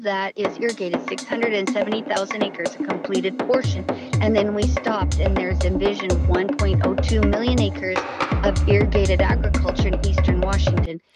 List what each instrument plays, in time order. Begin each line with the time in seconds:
0.44 kick, percussion blips
0.59 synth arpeggio sound D4
0.69 open hi-hat
0.94 synth arpeggio sound C4, kick, percussion blips
1.08 percussion blips
1.18 open hi-hat
1.32 synth arpeggio sound D4, percussion blips
1.43 kick
1.67 synth arpeggio sound C4, open hi-hat, percussion blips
1.82 percussion blips
1.92 kick
2.06 synth arpeggio sound D4
2.17 open hi-hat, percussion blips
2.31 percussion blips
2.41 synth arpeggio sound C4, kick
2.66 open hi-hat, percussion blips
2.80 synth arpeggio sound D4
2.90 kick, percussion blips
3.05 percussion blips
3.15 synth arpeggio sound C4, open hi-hat
3.40 kick
3.54 synth arpeggio sound D4, kick, percussion blips
3.64 mid tom, open hi-hat
3.89 synth arpeggio sound C4, kick, percussion blips
4.13 mid tom, open hi-hat, percussion blips
4.28 synth arpeggio sound D4
4.38 kick, percussion blips
4.62 sub bass D2, synth arpeggio sound C4, open hi-hat
4.77 percussion blips
4.87 kick
5.01 sub bass D2, synth arpeggio sound D4
5.12 sub bass D2, open hi-hat
5.26 sub bass C2, percussion blips
5.36 synth arpeggio sound C4, kick, percussion blips
5.50 sub bass D2
5.61 open hi-hat, percussion blips
5.75 sub bass D1, synth arpeggio sound D4
5.85 kick
6.00 percussion blips
6.10 sub bass D2, synth arpeggio sound C4, open hi-hat, percussion blips
6.24 sub bass D2
6.35 kick
6.49 synth arpeggio sound D4, percussion blips
6.59 sub bass D2, open hi-hat, percussion blips
6.74 mid tom
6.84 synth arpeggio sound C4, kick
6.98 sub bass D2, percussion blips
7.08 sub bass D2, open hi-hat
7.23 sub bass C2, synth arpeggio sound D4, percussion blips
7.33 kick, percussion blips
7.47 sub bass D2, kick
7.58 synth arpeggio sound D4, mid tom, open hi-hat
7.96 clap
8.21 clap
8.31 kick, percussion blips
8.46 synth arpeggio sound D4, percussion blips
8.56 sub bass D2, open hi-hat
8.70 mid tom, percussion blips
8.81 synth arpeggio sound C4, kick
8.95 sub bass D2, percussion blips
9.05 sub bass D2, open hi-hat
9.19 sub bass C2, synth arpeggio sound D4, percussion blips
9.30 kick
9.44 sub bass D2, percussion blips
9.54 synth arpeggio sound C4, open hi-hat, percussion blips
9.69 sub bass D1, percussion blips
9.79 kick
9.93 synth arpeggio sound D4, percussion blips
10.03 sub bass D2, open hi-hat
10.18 sub bass D2, percussion blips
10.28 synth arpeggio sound C4, kick
10.42 percussion blips
10.53 sub bass D2, open hi-hat
10.67 synth arpeggio sound D4, mid tom, percussion blips
10.77 kick, percussion blips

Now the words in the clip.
that is irrigated, 670,000 acres, a completed portion. And then we stopped, and there's envisioned 1.02 million acres of irrigated agriculture in eastern Washington,